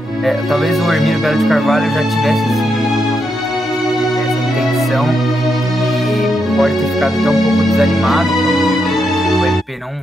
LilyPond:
<<
  \new Staff \with { instrumentName = "Violin section" } { \time 4/4 \key a \lydian \tempo 4 = 75 cis''2 a''4 gis''4 | fis''4. e''8 dis''2 | cis''2 b''4 a''4 | }
  \new Staff \with { instrumentName = "Violin section" } { \time 4/4 \key a \lydian cis'2 a'4 gis'4 | fis'4. e'8 dis'2 | cis'2 b'4 a'4 | }
  \new Staff \with { instrumentName = "Viola section" } { \time 4/4 \key a \lydian << { e'8 fis'8 e'8 dis'8 cis'4 e'4 | fis'2 dis'2 | fis'4 cis'8 e'8 dis'4 cis'8 fis'8 | } \\ { cis'4 a4 a4 b8 cis'8 | dis'4 dis'8 cis'8 b4 fis8 gis8 | a8 a4. b8 cis'8 dis'4 | } >> }
  \new Staff \with { instrumentName = "Cello section" } { \clef bass \time 4/4 \key a \lydian a,1 | b,1 | fis,1 | }
>>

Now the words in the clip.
é, talvez o Hermínio Belo de Carvalho já tivesse esse essa intenção e pode ter ficado até um pouco desanimado quando viu que o, o LP não,